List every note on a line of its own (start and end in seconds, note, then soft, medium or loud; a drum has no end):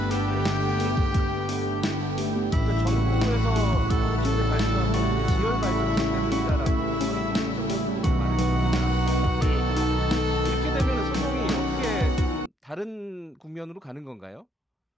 0.00 2.49 G1 medium
0.00 2.48 D3 medium
0.00 2.48 A3 medium
0.00 2.48 B3 medium
0.00 2.48 G4 medium
0.00 0.13 B4 loud
0.11 0.26 A3 medium
0.11 0.26 B3 medium
0.11 0.26 D4 medium
0.11 0.26 G4 loud
0.11 2.18 G4 loud
0.11 2.14 G5 loud
0.11 open hi-hat medium
0.45 0.55 A3 medium
0.45 0.55 B3 medium
0.45 0.55 D4 medium
0.45 0.55 A4 medium
0.45 snare loud
0.45 closed hi-hat medium
0.80 0.95 A3 loud
0.80 0.95 B3 medium
0.80 0.95 D4 medium
0.80 0.95 G4 loud
0.80 open hi-hat medium
0.97 1.12 A3 loud
0.97 1.12 B3 medium
0.97 1.12 D4 medium
0.97 1.12 G4 loud
0.97 kick loud
1.14 1.45 A3 medium
1.14 1.45 B3 medium
1.14 1.45 D4 medium
1.14 1.45 G4 loud
1.14 kick loud
1.14 closed hi-hat medium
1.49 1.79 A3 medium
1.49 1.79 B3 medium
1.49 1.79 D4 medium
1.49 1.79 G4 medium
1.49 open hi-hat medium
1.83 1.99 A3 medium
1.83 1.99 B3 medium
1.83 1.99 D4 medium
1.83 1.99 E4 loud
1.83 snare loud
1.83 closed hi-hat medium
2.18 2.31 A3 medium
2.18 2.31 B3 medium
2.18 2.31 D4 medium
2.18 2.31 G4 loud
2.18 open hi-hat medium
2.35 2.48 A3 medium
2.35 2.48 B3 medium
2.35 2.48 D4 medium
2.35 2.48 G4 loud
2.52 8.01 A1 medium
2.52 8.00 C#3 medium
2.52 2.83 E3 loud
2.52 8.00 G3 medium
2.52 8.00 A3 medium
2.52 2.83 A3 medium
2.52 2.83 C#4 medium
2.52 8.00 E4 medium
2.52 2.89 E4 loud
2.52 2.83 E4 medium
2.52 2.83 G4 loud
2.52 2.85 E5 loud
2.52 kick loud
2.52 closed hi-hat medium
2.87 3.18 G3 medium
2.87 3.02 A3 loud
2.87 3.02 C#4 medium
2.87 3.02 E4 medium
2.87 3.92 F#4 loud
2.87 3.02 G4 loud
2.87 3.86 F#5 loud
2.87 open hi-hat medium
3.21 3.31 A3 medium
3.21 3.40 A3 medium
3.21 3.31 C#4 medium
3.21 3.31 E4 medium
3.21 3.31 A4 medium
3.21 snare loud
3.21 closed hi-hat medium
3.56 3.70 A3 loud
3.56 3.86 C#4 medium
3.56 3.70 C#4 medium
3.56 3.70 E4 medium
3.56 3.70 G4 loud
3.56 open hi-hat medium
3.73 3.88 A3 medium
3.73 3.88 C#4 medium
3.73 3.88 E4 medium
3.73 3.88 G4 loud
3.73 kick loud
3.90 4.21 A3 medium
3.90 4.21 C#4 medium
3.90 4.09 E4 loud
3.90 4.21 E4 medium
3.90 4.21 G4 loud
3.90 4.17 A4 loud
3.90 4.16 A5 loud
3.90 kick loud
3.90 closed hi-hat medium
4.18 4.27 B4 medium
4.18 4.25 B5 medium
4.25 4.55 A3 medium
4.25 4.58 C#4 medium
4.25 4.55 C#4 medium
4.25 4.55 E4 medium
4.25 4.55 G4 medium
4.25 4.93 A4 loud
4.25 4.90 A5 loud
4.25 open hi-hat medium
4.59 4.74 A3 medium
4.59 4.92 A3 medium
4.59 4.74 C#4 medium
4.59 4.74 E4 medium
4.59 4.74 F#4 loud
4.59 snare loud
4.59 closed hi-hat medium
4.94 5.24 G3 medium
4.94 5.07 A3 medium
4.94 5.07 C#4 medium
4.94 5.07 E4 medium
4.94 5.64 F#4 loud
4.94 5.07 G4 loud
4.94 5.59 F#5 loud
4.94 open hi-hat medium
5.11 5.24 A3 medium
5.11 5.24 C#4 medium
5.11 5.24 E4 medium
5.11 5.24 G4 loud
5.28 5.59 E3 loud
5.28 5.59 G3 loud
5.28 5.59 A3 medium
5.28 5.59 C#4 medium
5.28 5.59 E4 medium
5.28 kick loud
5.28 closed hi-hat medium
5.63 5.93 G3 medium
5.63 5.78 A3 loud
5.63 5.78 C#4 medium
5.63 5.78 E4 medium
5.63 6.31 E4 loud
5.63 5.78 G4 loud
5.63 6.28 E5 loud
5.63 open hi-hat medium
5.97 6.07 A3 medium
5.97 6.16 A3 medium
5.97 6.07 C#4 medium
5.97 6.07 E4 medium
5.97 6.07 A4 medium
5.97 snare loud
5.97 closed hi-hat medium
6.32 6.46 A3 loud
6.32 6.62 C#4 medium
6.32 6.46 C#4 medium
6.32 6.46 E4 medium
6.32 6.47 F#4 medium
6.32 6.46 G4 loud
6.32 6.46 F#5 medium
6.32 open hi-hat medium
6.49 6.64 A3 loud
6.49 6.64 C#4 medium
6.49 6.64 E4 medium
6.49 6.64 G4 loud
6.49 kick loud
6.66 6.96 A3 medium
6.66 6.96 C#4 medium
6.66 6.84 E4 loud
6.66 6.96 E4 medium
6.66 7.66 E4 medium
6.66 6.96 G4 loud
6.66 7.66 E5 medium
6.66 kick loud
6.66 closed hi-hat medium
7.01 7.31 A3 medium
7.01 7.31 C#4 medium
7.01 7.33 C#4 medium
7.01 7.31 E4 medium
7.01 7.31 G4 medium
7.01 open hi-hat medium
7.35 7.50 A3 medium
7.35 7.68 A3 medium
7.35 7.50 C#4 medium
7.35 7.50 E4 medium
7.35 7.50 F#4 loud
7.35 snare loud
7.35 closed hi-hat medium
7.70 8.00 G3 medium
7.70 7.83 A3 medium
7.70 7.83 C#4 medium
7.70 7.83 E4 medium
7.70 7.83 G4 loud
7.70 open hi-hat medium
7.87 8.00 A3 medium
7.87 8.00 C#4 medium
7.87 8.00 E4 medium
7.87 8.00 G4 loud
8.04 12.46 B1 medium
8.04 12.46 D#3 medium
8.04 8.35 D#3 loud
8.04 10.77 B3 medium
8.04 8.34 B3 medium
8.04 8.34 D#4 medium
8.04 12.46 D#4 medium
8.04 9.43 F#4 loud
8.04 8.34 F#4 medium
8.04 8.34 B4 loud
8.04 9.38 F#5 loud
8.04 kick loud
8.04 closed hi-hat medium
8.38 8.69 F#3 medium
8.38 8.54 B3 loud
8.38 8.54 D#4 medium
8.38 8.54 F#4 medium
8.38 8.54 B4 loud
8.38 open hi-hat medium
8.73 8.91 B3 medium
8.73 8.82 B3 medium
8.73 8.82 D#4 medium
8.73 8.82 F#4 medium
8.73 8.82 C#5 medium
8.73 snare loud
8.73 closed hi-hat medium
9.07 9.22 B3 loud
9.07 9.22 D#4 medium
9.07 9.38 D#4 medium
9.07 9.22 F#4 medium
9.07 9.22 B4 loud
9.07 open hi-hat medium
9.25 9.39 B3 medium
9.25 9.39 D#4 medium
9.25 9.39 F#4 medium
9.25 9.39 B4 loud
9.25 kick loud
9.42 9.72 B3 medium
9.42 9.72 D#4 medium
9.42 9.60 F#4 loud
9.42 9.72 F#4 medium
9.42 10.81 A4 loud
9.42 9.72 B4 loud
9.42 10.76 A5 loud
9.42 kick loud
9.42 closed hi-hat medium
9.76 10.07 B3 medium
9.76 10.09 D#4 medium
9.76 10.07 D#4 medium
9.76 10.07 F#4 medium
9.76 10.07 B4 medium
9.76 open hi-hat medium
10.11 10.44 B3 medium
10.11 10.26 B3 medium
10.11 10.26 D#4 medium
10.11 10.26 F#4 medium
10.11 10.26 A4 loud
10.11 snare loud
10.11 closed hi-hat medium
10.45 10.76 F#3 medium
10.45 10.59 B3 medium
10.45 10.59 D#4 medium
10.45 10.59 F#4 medium
10.45 10.59 B4 loud
10.45 open hi-hat medium
10.63 10.76 B3 medium
10.63 10.76 D#4 medium
10.63 10.76 F#4 medium
10.63 10.76 B4 loud
10.80 11.11 D#3 loud
10.80 11.10 B3 medium
10.80 12.46 C#4 medium
10.80 11.10 D#4 medium
10.80 11.16 G4 loud
10.80 11.10 B4 medium
10.80 11.12 G5 loud
10.80 kick loud
10.80 closed hi-hat medium
11.14 11.45 F#3 medium
11.14 11.29 B3 loud
11.14 11.29 D#4 medium
11.14 12.46 F#4 loud
11.14 11.29 F#4 medium
11.14 11.29 B4 loud
11.14 12.46 F#5 loud
11.14 snare medium
11.14 open hi-hat medium
11.49 11.58 B3 medium
11.49 11.67 B3 medium
11.49 11.58 D#4 medium
11.49 11.58 F#4 medium
11.49 11.58 C#5 medium
11.49 snare loud
11.49 closed hi-hat loud
11.83 11.98 B3 medium
11.83 12.14 D#4 medium
11.83 11.98 D#4 medium
11.83 11.98 F#4 medium
11.83 11.98 B4 loud
11.83 open hi-hat medium
12.01 12.15 B3 medium
12.01 12.15 D#4 medium
12.01 12.15 F#4 medium
12.01 12.15 B4 loud
12.01 kick loud
12.18 12.46 B3 medium
12.18 12.46 D#4 medium
12.18 12.36 F#4 loud
12.18 12.46 F#4 medium
12.18 12.46 B4 loud
12.18 kick loud
12.18 closed hi-hat medium